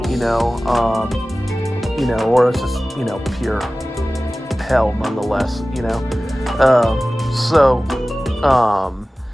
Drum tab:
CC |x---------------|----------------|----------------|
HH |xxxxxxxxxxx-xxx-|xxxxxxxxxxx-xxx-|xxxxxxxxxxx-xxx-|
CP |----x-------x---|----x-------x---|----x-------x---|
SD |----------------|--------------r-|--------------r-|
BD |o-o---o---o---o-|--o------o----o-|--o---o---o---o-|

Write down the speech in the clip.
You know, um, you know, or it's just you know pure hell nonetheless. You know. Yeah. Um, so, um,